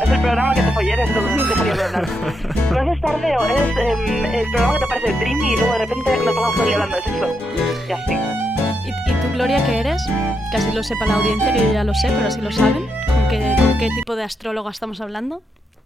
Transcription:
X:1
M:4/4
L:1/8
Q:"Swing" 1/4=120
K:D
V:1 name="Violin"
f g a _b =b e' z2 | z4 z c' b ^g | a b c' _b =b c' b =c' | c'3 a ^g B d f |
(3g f g a f e g a f | g ^g a b c' =g z g | f A =c e f g a b |]
V:2 name="Steel-string acoustic guitar"
[D,F,EA] z [D,F,EA] z [D,F,EA] z [D,F,EA] z | [A,B,EA] z [A,B,EA] z [A,B,EA] z [A,B,EA] z | [D,F,A,DFB] z [D,F,A,DFB] z [D,F,A,DFB] z [D,F,A,DFB] z | [E,B,D^GB] z [E,B,DGB] z [E,B,DGB] z [E,B,DGB] z |
[E,A,CEA] z [E,A,CEA] z [E,A,CEA] z [E,A,CEA] z | [D,G,DEA] z [D,G,DEA] z [D,G,DEA] z [D,G,DEA] z | [D,A,=CFA] z [D,A,CFA] z [D,A,CFA] z [D,A,CFA] z |]
V:3 name="Steel-string acoustic guitar"
[D,F,A,EF] z [D,F,A,EF] z [D,F,A,EF] z [D,F,A,EF] z | [B,,E,A,EA] z [B,,E,A,EA] z [B,,E,A,EA] [A,EA] [B,,E,A,EA] z | [D,F,A,DFB] z [D,F,A,DFB] z [D,F,A,DFB] [A,DFB] [D,F,A,DFB] z | [E,B,D^G] z [E,B,DG] z [E,B,DG] [B,DG] [E,B,DG] z |
[C,E,A,CA] z [C,E,A,CA] z [C,E,A,CA] [A,CA] [C,E,A,CA] z | [D,G,DEA] z [D,G,DEA] z [D,G,DEA] [DEA] [D,G,DEA] z | [D,A,=CFA] z [D,A,CFA] z [D,A,CFA] [CFA] [D,A,CFA] z |]
V:4 name="Upright bass" clef=bass
D,,2 C,,2 D,,2 F,,2 | A,,,2 C,,2 B,,,2 A,,,2 | D,,2 B,,, z C,,2 D,,2 | E,,2 F,, z ^G,,2 B,,2 |
A,,2 F,,2 E,,2 C,,2 | A,,,2 G,,,2 B,,,2 C,,2 | D,,2 B,,,2 =C,,2 D,,2 |]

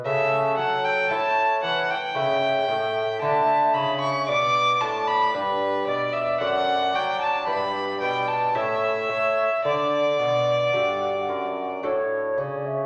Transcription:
X:1
M:3/4
L:1/16
Q:1/4=56
K:D
V:1 name="Violin"
e2 f g a2 f g4- g | a2 b c' d'2 a b B2 d e | f2 g a b2 g a e4 | d8 z4 |]
V:2 name="Flute"
A4 c3 z e2 e2- | e4 d4 d4- | d8 c2 c2 | f8 c2 d e |]
V:3 name="Lute"
z4 [A,EA]4 [A,EA]4 | z4 [Dd]4 [Dd]4 | [A,Dd]4 [B,EB]4 [CEA]4 | z4 [DFA]4 [DFA]4 |]
V:4 name="Lute" clef=bass
C,2 F,2 A,2 E,2 C,2 A,,2 | D,2 C,2 B,,2 A,,2 G,,2 B,,2 | F,,2 F,2 G,,2 B,,2 A,,2 A,2 | D,2 B,,2 G,,2 F,,2 A,,2 C,2 |]
V:5 name="Bassoon" clef=bass
C,2 F,2 A,2 E,2 C,2 A,,2 | D,2 C,2 B,,2 A,,2 G,,2 B,,2 | F,,2 F,2 G,,2 B,,2 A,,2 A,2 | D,2 B,,2 G,,2 F,,2 A,,2 C,2 |]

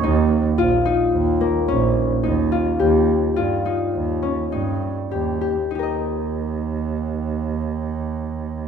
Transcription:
X:1
M:5/4
L:1/8
Q:1/4=104
K:Ebmix
V:1 name="Harp"
E2 F E2 B, D2 E F | G2 F E2 D E2 G G | [EGBe]8- [EGBe]2 |]
V:2 name="Double bass" clef=bass
E,,2 B,,,2 E,,2 B,,,2 E,,2 | E,,2 G,,2 E,,2 G,,2 E,,2 | E,,8- E,,2 |]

